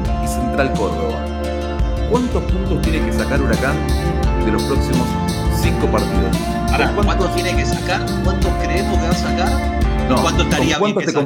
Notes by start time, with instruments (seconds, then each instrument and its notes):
Already playing: twelve-string acoustic guitar F3 F4 C5, tonewheel organ D4
0.04 grand piano D2, tonewheel organ D3 F4 C5 E5, twelve-string acoustic guitar D3 A4, kick, floor tom
0.08 clean electric guitar F4
0.23 twelve-string acoustic guitar F4
0.40 twelve-string acoustic guitar C5
0.58 twelve-string acoustic guitar A4
0.74 twelve-string acoustic guitar C5, snare
0.92 twelve-string acoustic guitar A4
1.09 twelve-string acoustic guitar F4
1.26 twelve-string acoustic guitar C5
1.44 twelve-string acoustic guitar D3 A4
1.61 twelve-string acoustic guitar F4
1.79 twelve-string acoustic guitar C5, kick
1.97 twelve-string acoustic guitar A4, floor tom
2.14 twelve-string acoustic guitar C5, snare
2.31 twelve-string acoustic guitar A4, floor tom
2.49 grand piano C2, twelve-string acoustic guitar F4, kick, floor tom
2.66 twelve-string acoustic guitar C5, floor tom
2.83 grand piano D2, clean electric guitar D3 A3 C4 F4, twelve-string acoustic guitar D3, tonewheel organ F4 C5 D5 A5, kick, floor tom, tambourine
2.87 clean electric guitar A4
3.01 twelve-string acoustic guitar C4
3.17 twelve-string acoustic guitar F4, clean electric guitar F4 A4, tambourine
3.23 clean electric guitar C4
3.36 twelve-string acoustic guitar A4, floor tom
3.53 twelve-string acoustic guitar A3, snare, tambourine
3.57 clean electric guitar G4
3.71 twelve-string acoustic guitar F4
3.88 twelve-string acoustic guitar A4, floor tom, tambourine
4.05 twelve-string acoustic guitar F4
4.20 twelve-string acoustic guitar D3, clean electric guitar A3, kick
4.25 clean electric guitar C4 F4 A4
4.32 clean electric guitar A4
4.41 twelve-string acoustic guitar C4
4.58 twelve-string acoustic guitar F4, tambourine
4.75 twelve-string acoustic guitar A4, floor tom
4.92 grand piano F2, twelve-string acoustic guitar A3, clean electric guitar A4, snare, tambourine
5.10 twelve-string acoustic guitar F4
5.28 grand piano A1, twelve-string acoustic guitar A4, tambourine
5.45 twelve-string acoustic guitar F4, floor tom
5.62 grand piano A#1, clean electric guitar A#2 D3 A3 D4 F4 G4 A4, twelve-string acoustic guitar A#2, tonewheel organ F5, floor tom, tambourine
5.80 twelve-string acoustic guitar D4
5.97 clean electric guitar D4 F4 A4, twelve-string acoustic guitar F4, tambourine
6.03 clean electric guitar A3
6.15 twelve-string acoustic guitar A4, floor tom
6.33 twelve-string acoustic guitar A3, clean electric guitar F4, snare, tambourine
6.50 twelve-string acoustic guitar F4
6.68 twelve-string acoustic guitar A4, floor tom, tambourine
6.81 clean electric guitar E4
6.86 twelve-string acoustic guitar F4
6.99 clean electric guitar A3, kick
7.03 twelve-string acoustic guitar A#2, clean electric guitar D4 F4
7.08 clean electric guitar F4 A4
7.20 twelve-string acoustic guitar D4
7.38 twelve-string acoustic guitar F4, tambourine
7.55 twelve-string acoustic guitar A4, floor tom
7.72 twelve-string acoustic guitar A3, snare, tambourine
7.90 twelve-string acoustic guitar F4
8.07 grand piano C2, twelve-string acoustic guitar A4, tambourine
8.24 twelve-string acoustic guitar F4, floor tom
8.41 grand piano D2, clean electric guitar D3 A3 C4 F4 A4, twelve-string acoustic guitar D3, tonewheel organ D5 A5 C6, kick, floor tom, tambourine
8.45 clean electric guitar F4
8.59 twelve-string acoustic guitar C4
8.76 twelve-string acoustic guitar F4, clean electric guitar F4 A4, tambourine
8.82 clean electric guitar C4
8.94 twelve-string acoustic guitar A4, floor tom
9.11 twelve-string acoustic guitar A3, snare, tambourine
9.29 twelve-string acoustic guitar F4
9.46 twelve-string acoustic guitar A4, floor tom, tambourine
9.64 twelve-string acoustic guitar F4
9.78 twelve-string acoustic guitar D3, clean electric guitar A3, kick
9.83 clean electric guitar C4 F4 G4
9.91 clean electric guitar A4
9.99 twelve-string acoustic guitar C4
10.16 twelve-string acoustic guitar F4, clean electric guitar A4, tambourine
10.34 twelve-string acoustic guitar A4, floor tom
10.51 grand piano F2, twelve-string acoustic guitar A3, snare, tambourine
10.69 twelve-string acoustic guitar F4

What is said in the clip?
y Central Córdoba. ¿Cuántos puntos tiene que sacar Huracán de los próximos cinco partidos? Ahora, ¿Con ¿cuántos tiene que sacar? ¿Cuántos creemos que va a sacar? No, ¿Cuánto estaría ¿con bien cuántos que te saque?